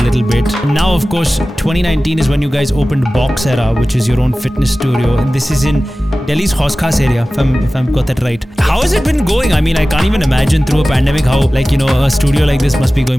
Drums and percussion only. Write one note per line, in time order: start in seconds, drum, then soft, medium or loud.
0.31 closed hi-hat medium
0.31 low woodblock soft
0.46 high bongo soft
0.46 shaker soft
0.55 clap medium
0.69 low woodblock medium
0.79 closed hi-hat medium
0.79 shaker soft
1.16 low woodblock medium
1.26 low conga medium
1.40 low conga medium
1.40 low woodblock soft
1.50 high bongo soft
2.20 high bongo medium
2.82 high bongo soft
3.05 low woodblock medium
3.15 low conga medium
3.29 low conga medium
3.29 low woodblock medium
3.53 high bongo medium
4.09 high bongo soft
4.80 high bongo medium
4.94 low woodblock medium
5.04 low conga medium
5.18 low conga medium
5.18 low woodblock medium
5.42 high bongo soft
6.13 high bongo medium
6.69 high bongo soft
6.83 low woodblock medium
6.93 low conga medium
7.07 low conga medium
7.07 low woodblock soft
7.40 high bongo medium
7.40 low conga medium
8.02 high bongo soft
8.58 kick loud
8.58 shaker medium
8.82 closed hi-hat medium
8.82 low conga medium
8.82 low woodblock soft
8.96 low conga medium
8.96 shaker soft
9.05 kick loud
9.05 high bongo soft
9.05 shaker medium
9.20 low woodblock soft
9.29 closed hi-hat medium
9.29 shaker medium
9.43 shaker soft
9.53 kick loud
9.53 low woodblock soft
9.53 shaker medium
9.76 closed hi-hat medium
9.76 high bongo medium
9.90 low woodblock soft
9.90 shaker soft
10.00 kick loud
10.00 clap loud
10.00 shaker medium
10.24 closed hi-hat medium
10.24 low woodblock soft
10.38 high bongo soft
10.38 shaker soft
10.47 kick loud
10.47 shaker medium
10.61 low woodblock soft
10.71 closed hi-hat loud
10.71 low conga loud
10.85 low conga medium
10.85 shaker soft
10.94 kick loud
10.94 low woodblock soft
10.94 shaker medium
11.09 high bongo medium
11.18 closed hi-hat loud
11.18 shaker medium
11.32 low woodblock soft
11.32 shaker soft
11.42 kick loud
11.42 shaker medium
11.65 kick medium
11.65 closed hi-hat medium
11.65 high bongo soft
11.65 low woodblock soft
11.80 shaker soft
11.89 kick loud
11.89 clap loud
11.89 shaker medium
12.03 low woodblock soft
12.13 closed hi-hat loud
12.27 shaker soft
12.36 kick loud
12.36 high bongo medium
12.36 low woodblock soft
12.36 shaker soft
12.60 closed hi-hat loud
12.60 low conga medium
12.74 low conga medium
12.74 low woodblock soft
12.74 shaker soft
12.83 kick loud
12.83 shaker medium
12.98 high bongo soft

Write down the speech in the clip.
little bit. Now, of course, 2019 is when you guys opened Boxera, which is your own fitness studio, and this is in Delhi's Hauz Khas area, if I'm if I'm got that right. How has it been going? I mean, I can't even imagine through a pandemic how like you know a studio like this must be going.